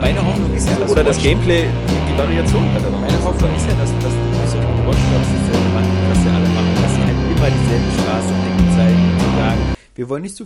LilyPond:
<<
  \new Staff \with { instrumentName = "Tonewheel organ" } { \clef bass \time 4/4 \key c \minor \tempo 4 = 98 <c g bes>1~ | <c g bes>1 | <c c' g'>1~ | <c c' g'>1 | }
  \new Staff \with { instrumentName = "Distorted electric guitar" } { \clef bass \time 4/4 \key c \minor c,8 c,8 c,8 ees,8 bes,4 ees,4 | c,8 c,8 c,8 ees,8 bes,2 | c,8 c,8 fis,4 f,4 c,8 c,8 | c,8 c,8 fis,4 f,4 c,8 c,8 | }
  \new Staff \with { instrumentName = "Distorted electric guitar" } { \clef bass \time 4/4 \key c \minor c,8 c,8 c,8 ees,8 bes,4 ees,4 | c,8 c,8 c,8 ees,8 bes,2 | c,8 c,8 fis,4 f,4 c,8 c,8 | c,8 c,8 fis,4 f,4 c,8 c,8 | }
  \new Staff \with { instrumentName = "Picked electric bass" } { \clef bass \time 4/4 \key c \minor c,,8 c,,8 c,,8 ees,,8 bes,,4 ees,,4 | c,,8 c,,8 c,,8 ees,,8 bes,,2 | c,,8 c,,8 fis,,4 f,,4 c,,8 c,,8 | c,,8 c,,8 fis,,4 f,,4 c,,8 c,,8 | }
  \new DrumStaff \with { instrumentName = "Drums" } \drummode { \time 4/4 <bd cymr>8 cymr8 <cymr sn>8 <bd cymr>8 <bd cymr>8 cymr8 <cymr sn>8 cymr8 | <bd cymr>8 cymr8 <cymr sn>8 <bd cymr>8 <bd cymr>16 sn16 cymr8 sn8 toml16 tomfh16 | <cymc bd>8 cymc8 <cymc sn>8 cymc8 <cymc bd>8 cymc8 <cymc sn>8 cymc8 | <cymc bd>8 cymc8 <cymc sn>8 cymc8 <cymc bd>8 cymc8 <cymc sn>8 cymc8 | }
>>